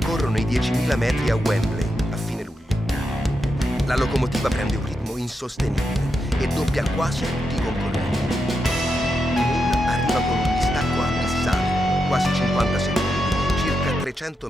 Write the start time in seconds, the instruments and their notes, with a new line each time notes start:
0.02 fingered electric bass F#1, distorted electric guitar F#2, kick, open hi-hat
0.20 fingered electric bass A1, distorted electric guitar A2, kick
0.38 fingered electric bass A1, distorted electric guitar A2, kick
0.56 fingered electric bass B1, distorted electric guitar B2, kick
0.74 open hi-hat
0.92 fingered electric bass A1, distorted electric guitar A2, kick
1.09 fingered electric bass D2, distorted electric guitar D3, kick
1.26 fingered electric bass A1, distorted electric guitar A2, kick
1.45 fingered electric bass A1, distorted electric guitar A2, snare, open hi-hat
1.63 fingered electric bass A1, distorted electric guitar A2, kick
1.80 fingered electric bass A1, distorted electric guitar A2, kick
1.97 fingered electric bass A1, distorted electric guitar A2, kick
2.18 open hi-hat
2.71 fingered electric bass A1, distorted electric guitar A2, kick
2.89 fingered electric bass C#1, distorted electric guitar C#2, kick, open hi-hat
3.25 fingered electric bass C#1, distorted electric guitar C#2, kick
3.43 fingered electric bass C#1, distorted electric guitar C#2, kick
3.60 fingered electric bass B1, distorted electric guitar B2, kick, open hi-hat
3.79 fingered electric bass C#1, distorted electric guitar C#2, kick
3.96 fingered electric bass C#1, distorted electric guitar C#2, kick
4.15 fingered electric bass C#1, distorted electric guitar C#2, kick
4.33 fingered electric bass C#1, distorted electric guitar C#2, snare, open hi-hat
4.52 fingered electric bass E1, distorted electric guitar E2, kick
4.69 fingered electric bass C#1, distorted electric guitar C#2, kick
5.06 open hi-hat
5.59 fingered electric bass C#1, distorted electric guitar C#2, kick
5.78 fingered electric bass B1, distorted electric guitar B2, kick, open hi-hat
5.95 fingered electric bass C#1, distorted electric guitar C#2, kick
6.14 fingered electric bass C#1, distorted electric guitar C#2, kick
6.32 fingered electric bass E1, distorted electric guitar E2, kick
6.51 open hi-hat
6.67 fingered electric bass C#1, distorted electric guitar C#2, kick
6.84 fingered electric bass F#1, distorted electric guitar F#2, kick
7.02 fingered electric bass C#1, distorted electric guitar C#2
7.21 fingered electric bass E1, distorted electric guitar E2, snare
7.58 fingered electric bass C#1, distorted electric guitar C#2, kick
7.74 fingered electric bass G1, distorted electric guitar G2
7.92 fingered electric bass C#1, distorted electric guitar C#2, mid tom
8.13 snare
8.28 fingered electric bass B1, distorted electric guitar B2, snare
8.49 snare
8.63 fingered electric bass E1, distorted electric guitar E2 B2 E3, lead electric guitar E5, kick, crash, china
9.02 fingered electric bass E1
9.36 fingered electric bass E1, lead electric guitar G#5, china
9.73 fingered electric bass E1, kick
10.07 fingered electric bass E1, distorted electric guitar E2 B2 E3, lead electric guitar F#5, snare, china
10.45 fingered electric bass E1, kick
10.63 kick
10.81 fingered electric bass E1, lead electric guitar E5, china
11.16 fingered electric bass E1
11.51 fingered electric bass F#1, distorted electric guitar F#2 C#3 F#3, lead electric guitar F#5, kick, china
11.89 fingered electric bass F#1
12.24 fingered electric bass F#1, lead electric guitar D5, china
12.60 fingered electric bass F#1, kick
12.95 fingered electric bass F#1, distorted electric guitar F#2 C#3 F#3, lead electric guitar C#5, snare, china
13.32 fingered electric bass F#1, kick
13.50 kick
13.68 fingered electric bass F#1, china